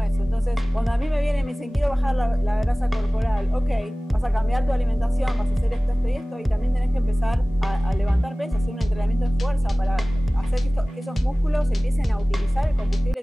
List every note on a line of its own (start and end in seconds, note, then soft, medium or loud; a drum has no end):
0.00 0.25 E1 medium
0.00 13.14 E3 medium
0.00 13.14 B3 medium
0.00 13.14 G4 medium
0.00 13.14 D5 medium
0.27 1.43 E1 medium
0.57 cross-stick medium
0.86 kick loud
1.75 2.60 E1 medium
1.75 kick loud
2.63 3.78 E1 medium
2.63 kick loud
2.92 cross-stick medium
3.22 kick loud
4.10 4.96 E1 loud
4.10 kick loud
4.99 6.14 E1 medium
5.28 cross-stick medium
5.57 kick loud
6.45 7.31 E1 loud
6.45 kick loud
7.33 8.08 E1 medium
7.33 kick loud
7.63 cross-stick medium
7.92 kick loud
8.09 8.20 B1 medium
8.51 8.66 E1 medium
8.81 9.66 E1 loud
8.81 kick loud
8.81 closed hi-hat soft
9.40 closed hi-hat soft
9.69 10.84 E1 medium
9.69 closed hi-hat soft
9.99 cross-stick medium
9.99 closed hi-hat soft
10.28 kick loud
10.57 closed hi-hat soft
11.16 12.02 E1 loud
11.16 kick loud
11.16 closed hi-hat soft
11.75 closed hi-hat soft
12.04 13.14 E1 medium
12.04 kick loud
12.04 closed hi-hat soft
12.34 cross-stick medium
12.34 closed hi-hat soft
12.63 kick loud
12.93 closed hi-hat soft